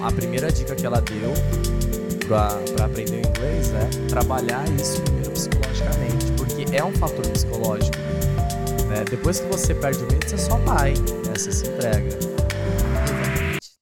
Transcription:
Already playing: ambient pad F3 G3 A#3 G4, steel tongue drum G4
0.09 upright bass G2, open hi-hat
0.21 steel tongue drum C5, cabasa
0.37 open hi-hat, high bongo, high conga, cabasa
0.49 upright bass G1, steel tongue drum A#4, kick, open hi-hat, cabasa
0.67 cabasa
0.78 high conga, cabasa
0.94 upright bass D2, steel tongue drum A4, kick, open hi-hat, high bongo, cabasa
1.07 finger snap, open hi-hat, cabasa
1.24 steel tongue drum D5, high conga
1.35 upright bass G1, cabasa
1.52 steel tongue drum F4, high bongo, low conga, cabasa
1.64 open hi-hat, cabasa
1.81 upright bass F1, open hi-hat, cabasa
1.92 steel tongue drum A4, cabasa
2.09 high conga, cabasa
2.21 steel tongue drum G4, finger snap, open hi-hat, cabasa
2.38 kick, open hi-hat, high conga
2.50 steel tongue drum C5, cabasa
2.67 open hi-hat, cabasa
2.78 upright bass C2, ambient pad D3 G3 E4, steel tongue drum G4, kick, open hi-hat, cabasa
2.95 cabasa
3.07 high conga, cabasa
3.24 upright bass G1, steel tongue drum D5, kick, open hi-hat, high bongo, cabasa
3.35 finger snap, open hi-hat, cabasa
3.53 steel tongue drum G4, high conga
3.64 upright bass C2, high bongo, cabasa
3.81 steel tongue drum G4, kick, high bongo, low conga, cabasa
3.92 open hi-hat, cabasa
4.09 open hi-hat, cabasa
4.21 upright bass E2, steel tongue drum G4, cabasa
4.38 high bongo, cabasa
4.49 steel tongue drum G4, finger snap, open hi-hat, cabasa
4.66 upright bass G1, open hi-hat
4.78 steel tongue drum C5, cabasa
4.95 open hi-hat, high bongo, high conga, cabasa
5.06 upright bass C2, steel tongue drum A#4, kick, open hi-hat, cabasa
5.24 cabasa
5.35 high conga, cabasa
5.52 upright bass G1, steel tongue drum A4, finger snap, kick, open hi-hat, high bongo, cabasa
5.63 finger snap, open hi-hat, cabasa
5.81 steel tongue drum D5, high conga
5.92 upright bass C2, low conga, cabasa
6.09 steel tongue drum E4, high bongo, low conga, cabasa
6.21 open hi-hat, cabasa
6.38 upright bass A#1, open hi-hat, cabasa
6.50 steel tongue drum A4, cabasa
6.67 high conga, cabasa
6.78 steel tongue drum G4, finger snap, open hi-hat, cabasa
6.95 upright bass G1, kick, open hi-hat, high conga, cabasa
7.07 steel tongue drum C5, cabasa
7.24 upright bass E2, open hi-hat, cabasa
7.35 upright bass G1, ambient pad F3 G3 G4, steel tongue drum G4, kick, open hi-hat, cabasa
7.53 cabasa
7.64 high conga, cabasa
7.81 upright bass D2, steel tongue drum D5, kick, open hi-hat, high bongo, cabasa
7.93 finger snap, open hi-hat, cabasa
8.10 steel tongue drum G4, high conga
8.21 upright bass G1, high bongo, cabasa
8.38 steel tongue drum F5, kick, high bongo, low conga, cabasa
8.50 open hi-hat, cabasa
8.67 open hi-hat, cabasa
8.78 upright bass A#1, steel tongue drum G4, cabasa
8.95 high bongo, cabasa
9.07 steel tongue drum G4, finger snap, open hi-hat, cabasa
9.24 upright bass G2, open hi-hat
9.35 steel tongue drum C5, cabasa
9.52 open hi-hat, high bongo, high conga, cabasa
9.64 upright bass G1, steel tongue drum A#4, kick, open hi-hat, cabasa
9.82 cabasa
9.92 high conga, cabasa
10.10 upright bass D2, steel tongue drum A4, kick, open hi-hat, high bongo, cabasa
10.22 finger snap, open hi-hat, cabasa
10.38 steel tongue drum D5, high conga
10.50 upright bass G1, cabasa
10.66 steel tongue drum F4, high bongo, low conga, cabasa
10.78 open hi-hat, cabasa
10.95 upright bass F1, open hi-hat, cabasa
11.07 steel tongue drum A4, cabasa
11.24 high conga, cabasa
11.35 steel tongue drum G4, finger snap, open hi-hat, cabasa
11.52 kick, open hi-hat, high conga
11.64 steel tongue drum C5, cabasa
11.81 open hi-hat, cabasa
11.92 upright bass C2, ambient pad D3 A#3 E4, steel tongue drum G4, kick, open hi-hat, riser, cabasa
12.10 cabasa
12.20 high conga, cabasa
12.38 upright bass G1, steel tongue drum D5, kick, open hi-hat, high bongo, cabasa
12.50 finger snap, open hi-hat, cabasa
12.66 steel tongue drum G4, high conga
12.78 upright bass C2, high bongo, cabasa
12.95 steel tongue drum E5, kick, high bongo, low conga, cabasa
13.07 open hi-hat, cabasa
13.24 open hi-hat, cabasa
13.35 upright bass E2, steel tongue drum G4, cabasa
13.53 high bongo, cabasa

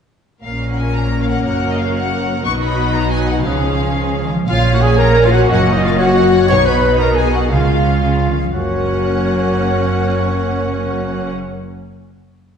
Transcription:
0.42 double bass section A#1, cello section A#2, viola section A#3 C#4, clarinet C#4, french horn section C#4, violin section A#4 C#5 F5, cor anglais A#4
0.47 french horn section A#3
0.72 violin section F#5
0.79 violin section G#5
0.95 violin section A#5
1.23 violin section F5
1.28 violin section F#5
1.44 double bass section F#1, cello section F#2, viola section F#4, violin section F#5
1.71 violin section D#5
1.78 violin section F5
1.95 violin section F#5
2.45 double bass section B1, cello section B2, viola section F#3 F#4, french horn section B3 D#4, clarinet D#4, violin section B4 D#5 C#6, cor anglais B4
2.63 violin section B5
2.95 violin section A#5
3.11 violin section G#5
3.30 violin section F#5
3.44 double bass section C#2, cello section C#3, viola section F3 C#4, french horn section G#3 C#4, clarinet C#4, violin section G#4 C#5 F5, cor anglais G#4
3.97 cello section C#3
4.23 cello section D#3
4.31 cello section F3
4.48 double bass section A#1, cello section A#2, viola section A#3 C#4, trumpet F4, french horn section F4, cor anglais F4, flute C#5, violin section F5
4.74 cor anglais F#4, trumpet F#4, french horn section F#4, violin section F#5
4.82 french horn section G#4, trumpet G#4, cor anglais G#4, violin section G#5
4.97 french horn section A#4, trumpet A#4, cor anglais A#4, violin section A#5
5.24 trumpet F4, cor anglais F4, french horn section F4, violin section F5
5.32 cor anglais F#4, trumpet F#4, french horn section F#4, violin section F#5
5.48 double bass section F#1, cello section F#2, cor anglais F#4, trumpet F#4, french horn section F#4, flute D#5, violin section F#5
5.53 violin section F#5
5.71 cor anglais D#4, trumpet D#4, violin section D#5
5.76 french horn section D#4, violin section D#5
5.82 cor anglais F4, trumpet F4, french horn section F4, violin section F5
5.86 violin section F5
5.98 cor anglais F#4, trumpet F#4, french horn section F#4, flute C#5, violin section F#5
6.17 flute D#5
6.34 flute C#5
6.48 double bass section B1, cello section B2, viola section B3 D#4, flute B4, cor anglais C#5, trumpet C#5, french horn section C#5, violin section C#6
6.65 trumpet B4, cor anglais B4, french horn section B4, violin section B5
6.99 trumpet A#4, cor anglais A#4, flute D#5, violin section A#5
7.04 french horn section A#4
7.16 trumpet G#4, cor anglais G#4, violin section G#5
7.20 french horn section G#4
7.32 cor anglais F#4, trumpet F#4, violin section F#5
7.36 french horn section F#4
7.51 double bass section C#2, cello section C#3, viola section G#3 C#4, trumpet F4, cor anglais F4, french horn section F4, violin section F5, flute F5
8.02 cello section C#3
8.29 cello section D#3
8.37 cello section F3
8.52 double bass section F#1, cello section F#2, viola section A#3 C#4, trumpet C#4, cor anglais F#4, french horn section F#4, clarinet A#4, flute C#5, violin section F#5

